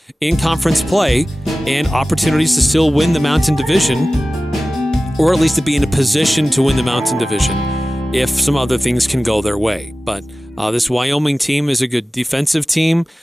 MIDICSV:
0, 0, Header, 1, 5, 480
1, 0, Start_track
1, 0, Key_signature, 0, "major"
1, 0, Tempo, 382166
1, 398, Time_signature, 4, 2, 24, 8
1, 5198, Tempo, 408998
1, 7118, Tempo, 454545
1, 8078, Tempo, 476190
1, 14093, End_track
2, 0, Start_track
2, 0, Title_t, "Clean electric guitar"
2, 0, Program_c, 0, 27
2, 4241, Note_on_c, 0, 67, 82
2, 4469, Note_off_c, 0, 67, 0
2, 4488, Note_on_c, 0, 70, 81
2, 5015, Note_off_c, 0, 70, 0
2, 5015, Note_on_c, 0, 68, 81
2, 5184, Note_off_c, 0, 68, 0
2, 5214, Note_on_c, 0, 67, 79
2, 5427, Note_off_c, 0, 67, 0
2, 5432, Note_on_c, 0, 65, 83
2, 5652, Note_off_c, 0, 65, 0
2, 5652, Note_on_c, 0, 67, 89
2, 7070, Note_off_c, 0, 67, 0
2, 8308, Note_on_c, 0, 64, 69
2, 8314, Note_on_c, 0, 69, 72
2, 8556, Note_off_c, 0, 64, 0
2, 8556, Note_on_c, 0, 67, 59
2, 8566, Note_off_c, 0, 69, 0
2, 8566, Note_on_c, 0, 72, 65
2, 8775, Note_off_c, 0, 72, 0
2, 8788, Note_on_c, 0, 72, 83
2, 8796, Note_off_c, 0, 67, 0
2, 11987, Note_off_c, 0, 72, 0
2, 14093, End_track
3, 0, Start_track
3, 0, Title_t, "Steel-string acoustic guitar"
3, 0, Program_c, 1, 25
3, 389, Note_on_c, 1, 48, 82
3, 865, Note_on_c, 1, 52, 54
3, 867, Note_on_c, 1, 55, 56
3, 881, Note_on_c, 1, 60, 58
3, 883, Note_on_c, 1, 64, 56
3, 1305, Note_off_c, 1, 48, 0
3, 1327, Note_off_c, 1, 52, 0
3, 1328, Note_off_c, 1, 55, 0
3, 1335, Note_off_c, 1, 60, 0
3, 1337, Note_off_c, 1, 64, 0
3, 1356, Note_on_c, 1, 43, 77
3, 1825, Note_on_c, 1, 52, 50
3, 1827, Note_on_c, 1, 55, 56
3, 1838, Note_on_c, 1, 60, 55
3, 1844, Note_on_c, 1, 64, 57
3, 2040, Note_off_c, 1, 64, 0
3, 2055, Note_on_c, 1, 64, 48
3, 2061, Note_off_c, 1, 52, 0
3, 2062, Note_off_c, 1, 55, 0
3, 2068, Note_off_c, 1, 60, 0
3, 2084, Note_on_c, 1, 60, 40
3, 2268, Note_off_c, 1, 43, 0
3, 2296, Note_off_c, 1, 64, 0
3, 2303, Note_on_c, 1, 43, 78
3, 2310, Note_off_c, 1, 60, 0
3, 2782, Note_on_c, 1, 50, 51
3, 2785, Note_on_c, 1, 55, 55
3, 2795, Note_on_c, 1, 59, 57
3, 2805, Note_on_c, 1, 67, 58
3, 2999, Note_off_c, 1, 67, 0
3, 3014, Note_on_c, 1, 67, 52
3, 3017, Note_off_c, 1, 59, 0
3, 3019, Note_off_c, 1, 50, 0
3, 3020, Note_off_c, 1, 55, 0
3, 3032, Note_on_c, 1, 59, 43
3, 3220, Note_off_c, 1, 43, 0
3, 3255, Note_off_c, 1, 67, 0
3, 3263, Note_off_c, 1, 59, 0
3, 3263, Note_on_c, 1, 50, 86
3, 3717, Note_off_c, 1, 50, 0
3, 3732, Note_on_c, 1, 50, 55
3, 3742, Note_on_c, 1, 55, 56
3, 3752, Note_on_c, 1, 59, 55
3, 3753, Note_on_c, 1, 67, 57
3, 3960, Note_off_c, 1, 67, 0
3, 3973, Note_off_c, 1, 50, 0
3, 3975, Note_on_c, 1, 67, 50
3, 3977, Note_off_c, 1, 55, 0
3, 3982, Note_off_c, 1, 59, 0
3, 4000, Note_on_c, 1, 59, 39
3, 4211, Note_on_c, 1, 43, 73
3, 4213, Note_off_c, 1, 67, 0
3, 4226, Note_off_c, 1, 59, 0
3, 4691, Note_on_c, 1, 50, 59
3, 4698, Note_on_c, 1, 55, 59
3, 4702, Note_on_c, 1, 59, 61
3, 4710, Note_on_c, 1, 67, 63
3, 4915, Note_off_c, 1, 67, 0
3, 4930, Note_on_c, 1, 67, 49
3, 4933, Note_off_c, 1, 50, 0
3, 4937, Note_off_c, 1, 55, 0
3, 4939, Note_off_c, 1, 59, 0
3, 4952, Note_on_c, 1, 59, 43
3, 5138, Note_off_c, 1, 43, 0
3, 5176, Note_off_c, 1, 67, 0
3, 5186, Note_off_c, 1, 59, 0
3, 5187, Note_on_c, 1, 50, 87
3, 5642, Note_off_c, 1, 50, 0
3, 5656, Note_on_c, 1, 50, 57
3, 5665, Note_on_c, 1, 55, 52
3, 5672, Note_on_c, 1, 59, 54
3, 5682, Note_on_c, 1, 67, 56
3, 5875, Note_off_c, 1, 67, 0
3, 5882, Note_off_c, 1, 50, 0
3, 5887, Note_off_c, 1, 55, 0
3, 5889, Note_on_c, 1, 67, 56
3, 5890, Note_off_c, 1, 59, 0
3, 5910, Note_on_c, 1, 59, 39
3, 6119, Note_off_c, 1, 67, 0
3, 6129, Note_off_c, 1, 59, 0
3, 6131, Note_on_c, 1, 48, 84
3, 6603, Note_on_c, 1, 52, 58
3, 6610, Note_on_c, 1, 55, 59
3, 6619, Note_on_c, 1, 60, 64
3, 6626, Note_on_c, 1, 64, 65
3, 6839, Note_off_c, 1, 64, 0
3, 6848, Note_off_c, 1, 52, 0
3, 6852, Note_off_c, 1, 55, 0
3, 6853, Note_on_c, 1, 64, 53
3, 6856, Note_off_c, 1, 60, 0
3, 6876, Note_on_c, 1, 60, 41
3, 7067, Note_off_c, 1, 48, 0
3, 7102, Note_off_c, 1, 64, 0
3, 7113, Note_off_c, 1, 60, 0
3, 7115, Note_on_c, 1, 43, 83
3, 7580, Note_on_c, 1, 52, 47
3, 7585, Note_on_c, 1, 55, 60
3, 7592, Note_on_c, 1, 60, 59
3, 7597, Note_on_c, 1, 64, 55
3, 7812, Note_off_c, 1, 64, 0
3, 7816, Note_off_c, 1, 52, 0
3, 7818, Note_off_c, 1, 55, 0
3, 7822, Note_off_c, 1, 60, 0
3, 7825, Note_on_c, 1, 64, 55
3, 7851, Note_on_c, 1, 60, 45
3, 8026, Note_off_c, 1, 43, 0
3, 8056, Note_on_c, 1, 48, 71
3, 8065, Note_off_c, 1, 64, 0
3, 8068, Note_on_c, 1, 52, 71
3, 8071, Note_off_c, 1, 60, 0
3, 8078, Note_on_c, 1, 55, 86
3, 8084, Note_on_c, 1, 60, 78
3, 8089, Note_on_c, 1, 64, 84
3, 8731, Note_off_c, 1, 48, 0
3, 8731, Note_off_c, 1, 52, 0
3, 8731, Note_off_c, 1, 55, 0
3, 8731, Note_off_c, 1, 60, 0
3, 8731, Note_off_c, 1, 64, 0
3, 8781, Note_on_c, 1, 48, 68
3, 8789, Note_on_c, 1, 52, 72
3, 8796, Note_on_c, 1, 55, 77
3, 8802, Note_on_c, 1, 60, 76
3, 8814, Note_on_c, 1, 64, 83
3, 12309, Note_off_c, 1, 48, 0
3, 12317, Note_off_c, 1, 52, 0
3, 12324, Note_off_c, 1, 55, 0
3, 12330, Note_off_c, 1, 60, 0
3, 12342, Note_off_c, 1, 64, 0
3, 14093, End_track
4, 0, Start_track
4, 0, Title_t, "Fingered electric bass"
4, 0, Program_c, 2, 33
4, 407, Note_on_c, 2, 36, 77
4, 1105, Note_off_c, 2, 36, 0
4, 1370, Note_on_c, 2, 31, 72
4, 2066, Note_off_c, 2, 31, 0
4, 2324, Note_on_c, 2, 31, 80
4, 3021, Note_off_c, 2, 31, 0
4, 3276, Note_on_c, 2, 38, 74
4, 3975, Note_off_c, 2, 38, 0
4, 4238, Note_on_c, 2, 31, 82
4, 4941, Note_off_c, 2, 31, 0
4, 5206, Note_on_c, 2, 38, 80
4, 5885, Note_off_c, 2, 38, 0
4, 6137, Note_on_c, 2, 36, 77
4, 6856, Note_off_c, 2, 36, 0
4, 7128, Note_on_c, 2, 43, 73
4, 7825, Note_off_c, 2, 43, 0
4, 8086, Note_on_c, 2, 36, 79
4, 8216, Note_off_c, 2, 36, 0
4, 8801, Note_on_c, 2, 36, 85
4, 12000, Note_off_c, 2, 36, 0
4, 14093, End_track
5, 0, Start_track
5, 0, Title_t, "Drums"
5, 403, Note_on_c, 9, 36, 100
5, 404, Note_on_c, 9, 42, 75
5, 528, Note_off_c, 9, 36, 0
5, 530, Note_off_c, 9, 42, 0
5, 646, Note_on_c, 9, 42, 57
5, 772, Note_off_c, 9, 42, 0
5, 883, Note_on_c, 9, 38, 107
5, 883, Note_on_c, 9, 42, 81
5, 1009, Note_off_c, 9, 38, 0
5, 1009, Note_off_c, 9, 42, 0
5, 1128, Note_on_c, 9, 42, 56
5, 1253, Note_off_c, 9, 42, 0
5, 1364, Note_on_c, 9, 36, 102
5, 1370, Note_on_c, 9, 42, 79
5, 1490, Note_off_c, 9, 36, 0
5, 1495, Note_off_c, 9, 42, 0
5, 1600, Note_on_c, 9, 42, 57
5, 1725, Note_off_c, 9, 42, 0
5, 1841, Note_on_c, 9, 38, 96
5, 1841, Note_on_c, 9, 42, 84
5, 1966, Note_off_c, 9, 38, 0
5, 1966, Note_off_c, 9, 42, 0
5, 2078, Note_on_c, 9, 42, 58
5, 2203, Note_off_c, 9, 42, 0
5, 2317, Note_on_c, 9, 42, 81
5, 2320, Note_on_c, 9, 36, 91
5, 2443, Note_off_c, 9, 42, 0
5, 2445, Note_off_c, 9, 36, 0
5, 2557, Note_on_c, 9, 42, 52
5, 2683, Note_off_c, 9, 42, 0
5, 2795, Note_on_c, 9, 38, 101
5, 2795, Note_on_c, 9, 42, 75
5, 2920, Note_off_c, 9, 38, 0
5, 2920, Note_off_c, 9, 42, 0
5, 3038, Note_on_c, 9, 42, 52
5, 3164, Note_off_c, 9, 42, 0
5, 3273, Note_on_c, 9, 42, 69
5, 3277, Note_on_c, 9, 36, 99
5, 3399, Note_off_c, 9, 42, 0
5, 3402, Note_off_c, 9, 36, 0
5, 3521, Note_on_c, 9, 42, 53
5, 3647, Note_off_c, 9, 42, 0
5, 3753, Note_on_c, 9, 38, 106
5, 3753, Note_on_c, 9, 42, 73
5, 3878, Note_off_c, 9, 38, 0
5, 3878, Note_off_c, 9, 42, 0
5, 3995, Note_on_c, 9, 42, 51
5, 4121, Note_off_c, 9, 42, 0
5, 4235, Note_on_c, 9, 36, 107
5, 4237, Note_on_c, 9, 42, 78
5, 4361, Note_off_c, 9, 36, 0
5, 4363, Note_off_c, 9, 42, 0
5, 4476, Note_on_c, 9, 42, 53
5, 4602, Note_off_c, 9, 42, 0
5, 4709, Note_on_c, 9, 38, 101
5, 4709, Note_on_c, 9, 42, 79
5, 4835, Note_off_c, 9, 38, 0
5, 4835, Note_off_c, 9, 42, 0
5, 4955, Note_on_c, 9, 42, 58
5, 5081, Note_off_c, 9, 42, 0
5, 5201, Note_on_c, 9, 36, 99
5, 5201, Note_on_c, 9, 42, 77
5, 5318, Note_off_c, 9, 36, 0
5, 5318, Note_off_c, 9, 42, 0
5, 5427, Note_on_c, 9, 42, 63
5, 5544, Note_off_c, 9, 42, 0
5, 5660, Note_on_c, 9, 38, 101
5, 5660, Note_on_c, 9, 42, 75
5, 5777, Note_off_c, 9, 38, 0
5, 5777, Note_off_c, 9, 42, 0
5, 5896, Note_on_c, 9, 42, 62
5, 6014, Note_off_c, 9, 42, 0
5, 6133, Note_on_c, 9, 42, 86
5, 6135, Note_on_c, 9, 36, 100
5, 6250, Note_off_c, 9, 42, 0
5, 6252, Note_off_c, 9, 36, 0
5, 6378, Note_on_c, 9, 42, 58
5, 6495, Note_off_c, 9, 42, 0
5, 6619, Note_on_c, 9, 38, 107
5, 6619, Note_on_c, 9, 42, 78
5, 6736, Note_off_c, 9, 38, 0
5, 6736, Note_off_c, 9, 42, 0
5, 6871, Note_on_c, 9, 42, 58
5, 6989, Note_off_c, 9, 42, 0
5, 7120, Note_on_c, 9, 42, 74
5, 7122, Note_on_c, 9, 36, 92
5, 7226, Note_off_c, 9, 42, 0
5, 7228, Note_off_c, 9, 36, 0
5, 7360, Note_on_c, 9, 42, 58
5, 7465, Note_off_c, 9, 42, 0
5, 7593, Note_on_c, 9, 38, 101
5, 7593, Note_on_c, 9, 42, 73
5, 7699, Note_off_c, 9, 38, 0
5, 7699, Note_off_c, 9, 42, 0
5, 7840, Note_on_c, 9, 42, 56
5, 7945, Note_off_c, 9, 42, 0
5, 8082, Note_on_c, 9, 36, 90
5, 8082, Note_on_c, 9, 38, 78
5, 8183, Note_off_c, 9, 36, 0
5, 8183, Note_off_c, 9, 38, 0
5, 8798, Note_on_c, 9, 49, 73
5, 8800, Note_on_c, 9, 36, 95
5, 8899, Note_off_c, 9, 49, 0
5, 8900, Note_off_c, 9, 36, 0
5, 14093, End_track
0, 0, End_of_file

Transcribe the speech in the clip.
in conference play and opportunities to still win the Mountain Division, or at least to be in a position to win the Mountain Division if some other things can go their way. But uh, this Wyoming team is a good defensive team.